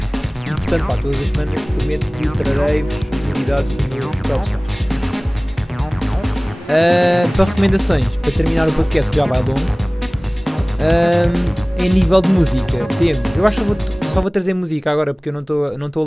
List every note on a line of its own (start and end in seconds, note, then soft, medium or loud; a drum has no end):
0.00 0.18 F#1 loud
0.00 0.06 G#2 loud
0.00 closed hi-hat medium
0.14 snare loud
0.14 closed hi-hat medium
0.23 0.32 G#1 loud
0.23 0.30 G#2 medium
0.23 6.43 G#3 medium
0.23 6.43 D#4 medium
0.23 6.43 F#4 medium
0.23 6.43 B4 medium
0.23 kick loud
0.23 closed hi-hat loud
0.35 0.47 B2 medium
0.35 closed hi-hat soft
0.46 0.56 D#3 medium
0.46 closed hi-hat medium
0.46 high conga medium
0.57 0.84 G#1 medium
0.57 0.67 F#2 loud
0.57 kick loud
0.68 0.82 G#2 loud
0.68 snare loud
0.68 closed hi-hat medium
0.79 0.89 G#3 medium
0.79 kick medium
0.90 1.18 G#1 medium
0.90 1.00 G#2 medium
0.90 closed hi-hat medium
1.13 1.19 G#2 medium
1.13 open hi-hat medium
1.24 1.51 G#1 loud
1.24 closed hi-hat soft
1.24 high conga medium
1.34 1.41 C#3 medium
1.34 kick medium
1.34 closed hi-hat medium
1.34 high conga loud
1.47 1.56 F#2 loud
1.57 1.64 G#3 medium
1.57 snare loud
1.57 closed hi-hat medium
1.69 1.96 G#1 loud
1.80 1.83 G#2 loud
1.80 closed hi-hat medium
1.91 closed hi-hat soft
2.01 2.09 G#1 loud
2.01 2.08 G#2 medium
2.01 kick loud
2.01 closed hi-hat medium
2.14 2.25 B2 medium
2.14 low conga medium
2.23 2.34 D#3 medium
2.23 kick loud
2.23 closed hi-hat medium
2.23 high conga medium
2.34 2.62 G#1 medium
2.34 2.44 F#2 loud
2.34 kick medium
2.45 2.59 G#2 loud
2.45 snare loud
2.45 closed hi-hat medium
2.57 2.66 G#3 loud
2.57 kick medium
2.68 2.96 G#1 medium
2.68 2.78 G#2 medium
2.68 closed hi-hat medium
2.90 2.97 G#2 medium
2.90 closed hi-hat medium
3.02 3.29 G#1 loud
3.02 kick medium
3.12 3.19 C#3 medium
3.12 snare loud
3.12 closed hi-hat medium
3.12 high conga medium
3.23 3.33 F#2 loud
3.23 closed hi-hat soft
3.35 3.42 G#3 medium
3.35 snare loud
3.35 closed hi-hat medium
3.47 3.74 G#1 loud
3.47 closed hi-hat soft
3.57 3.61 G#2 loud
3.57 closed hi-hat medium
3.57 high conga medium
3.70 closed hi-hat soft
3.70 high conga medium
3.79 3.87 G#1 loud
3.79 3.86 G#2 medium
3.79 kick loud
3.79 closed hi-hat medium
3.79 riser medium
3.91 4.04 B2 medium
3.91 closed hi-hat soft
4.01 4.12 D#3 medium
4.01 closed hi-hat medium
4.01 high conga medium
4.13 4.40 G#1 medium
4.13 4.22 F#2 loud
4.13 kick loud
4.24 4.37 G#2 loud
4.24 snare loud
4.24 closed hi-hat medium
4.35 4.44 G#3 loud
4.35 kick loud
4.46 4.73 G#1 medium
4.46 4.56 G#2 medium
4.46 closed hi-hat medium
4.68 4.75 G#2 medium
4.68 open hi-hat medium
4.80 5.07 G#1 loud
4.80 closed hi-hat soft
4.80 high conga medium
4.90 4.97 C#3 medium
4.90 snare loud
4.90 closed hi-hat medium
4.90 high conga medium
5.02 5.11 F#2 loud
5.02 snare loud
5.02 closed hi-hat medium
5.13 5.19 G#3 medium
5.13 snare loud
5.13 closed hi-hat medium
5.25 5.51 G#1 loud
5.35 5.39 G#2 loud
5.35 closed hi-hat medium
5.48 closed hi-hat soft
5.57 5.65 G#1 loud
5.57 5.64 G#2 medium
5.57 kick loud
5.57 closed hi-hat medium
5.70 5.81 B2 medium
5.70 low conga medium
5.79 5.89 D#3 medium
5.79 kick medium
5.79 closed hi-hat medium
5.79 high conga medium
5.91 6.18 G#1 medium
5.91 6.00 F#2 loud
5.91 kick loud
6.01 6.15 G#2 loud
6.01 snare loud
6.01 closed hi-hat medium
6.13 6.22 G#3 loud
6.13 kick medium
6.24 6.46 G#1 medium
6.24 6.34 G#2 medium
6.24 snare loud
6.24 closed hi-hat medium
6.36 snare loud
6.36 closed hi-hat medium
6.46 6.53 G#2 medium
6.69 6.75 B3 medium
6.80 6.84 G#2 medium
6.90 6.97 G#2 medium
6.90 snare medium
7.02 7.06 G#2 medium
7.02 snare medium
7.13 7.19 B2 medium
7.24 7.31 A#2 loud
7.24 snare medium
7.35 7.42 G#1 loud
7.35 7.45 G#2 medium
7.35 14.23 G#3 medium
7.35 14.23 D#4 medium
7.35 14.23 F#4 medium
7.35 10.89 B4 medium
7.35 kick loud
7.35 closed hi-hat medium
7.35 sub drop medium
7.47 7.53 G#3 medium
7.47 closed hi-hat soft
7.47 high conga medium
7.57 7.67 G#2 loud
7.57 closed hi-hat medium
7.69 7.96 G#1 medium
7.69 7.75 G#2 medium
7.69 kick medium
7.79 snare loud
7.79 closed hi-hat medium
7.91 7.97 G#2 loud
7.91 kick medium
8.01 8.29 G#1 medium
8.01 8.08 G#2 loud
8.01 closed hi-hat medium
8.01 high conga medium
8.24 8.28 B3 loud
8.24 open hi-hat medium
8.35 8.62 G#1 loud
8.35 closed hi-hat soft
8.35 high conga medium
8.46 8.50 G#2 loud
8.46 snare loud
8.46 closed hi-hat medium
8.57 snare loud
8.57 closed hi-hat medium
8.68 8.81 D#3 loud
8.68 snare loud
8.68 closed hi-hat medium
8.80 9.07 G#1 loud
8.80 8.83 G#3 loud
8.90 8.97 G#2 medium
8.90 closed hi-hat medium
9.02 9.11 G#2 medium
9.02 closed hi-hat soft
9.13 9.20 G#1 loud
9.13 9.22 G#2 medium
9.13 kick loud
9.13 closed hi-hat loud
9.25 9.30 G#3 medium
9.25 high conga medium
9.25 low conga medium
9.34 9.45 G#2 loud
9.34 kick medium
9.34 closed hi-hat medium
9.46 9.73 G#1 loud
9.46 9.52 G#2 medium
9.46 kick loud
9.56 snare loud
9.56 closed hi-hat medium
9.68 9.75 G#2 loud
9.68 kick loud
9.79 10.07 G#1 medium
9.79 9.86 G#2 loud
9.79 closed hi-hat medium
9.79 high conga medium
10.02 10.06 B3 loud
10.02 closed hi-hat medium
10.13 10.40 G#1 loud
10.13 kick loud
10.13 high conga medium
10.24 10.28 G#2 loud
10.24 closed hi-hat medium
10.36 closed hi-hat soft
10.46 10.59 D#3 loud
10.46 snare loud
10.46 closed hi-hat medium
10.57 10.85 G#1 loud
10.57 10.61 G#3 loud
10.57 closed hi-hat soft
10.57 low conga medium
10.68 10.75 G#2 medium
10.68 closed hi-hat medium
10.79 10.89 G#2 medium
10.79 closed hi-hat soft
10.90 10.98 G#1 loud
10.90 11.00 G#2 medium
10.90 14.23 C#5 loud
10.90 kick loud
10.90 closed hi-hat medium
11.02 11.08 G#3 medium
11.02 closed hi-hat soft
11.02 high conga medium
11.12 11.23 G#2 loud
11.12 closed hi-hat medium
11.24 11.51 G#1 medium
11.24 11.30 G#2 medium
11.24 kick loud
11.35 snare loud
11.35 closed hi-hat medium
11.47 11.53 G#2 loud
11.47 kick medium
11.56 11.85 G#1 medium
11.56 11.64 G#2 loud
11.56 closed hi-hat medium
11.56 high conga medium
11.79 11.83 B3 loud
11.79 open hi-hat medium
11.91 12.18 G#1 loud
11.91 closed hi-hat soft
11.91 high conga loud
12.01 12.06 G#2 loud
12.01 kick medium
12.01 closed hi-hat medium
12.24 12.37 D#3 loud
12.24 snare loud
12.24 closed hi-hat medium
12.35 12.63 G#1 loud
12.35 12.39 G#3 loud
12.46 12.53 G#2 medium
12.46 closed hi-hat medium
12.57 12.67 G#2 medium
12.57 closed hi-hat soft
12.69 12.76 G#1 loud
12.69 12.78 G#2 medium
12.69 kick loud
12.69 closed hi-hat medium
12.80 12.86 G#3 medium
12.80 high conga medium
12.80 low conga medium
12.90 13.00 G#2 loud
12.90 snare loud
12.90 closed hi-hat medium
13.02 13.29 G#1 medium
13.02 13.08 G#2 medium
13.02 kick medium
13.13 closed hi-hat medium
13.25 13.30 G#2 loud
13.25 snare loud
13.25 closed hi-hat medium
13.35 13.62 G#1 medium
13.35 13.42 G#2 loud
13.35 kick medium
13.35 high conga medium
13.47 closed hi-hat medium
13.57 13.61 B3 loud
13.57 snare medium
13.57 closed hi-hat medium
13.68 13.96 G#1 loud
13.68 kick medium
13.68 high conga loud
13.79 13.83 G#2 loud
13.79 closed hi-hat medium
13.91 closed hi-hat soft
14.02 14.15 D#3 loud
14.02 snare loud
14.02 closed hi-hat medium
14.13 14.23 G#1 loud
14.13 14.17 G#3 loud
14.13 closed hi-hat soft
14.13 low conga medium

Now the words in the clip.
e portanto, pá, todas as semanas prometo que trarei-vos novidades do meu belo estágio. Uh, para recomendações, para terminar o podcast que já vai longo, um, em nível de música, temos. Eu acho que vou, só vou trazer música agora porque eu não estou não a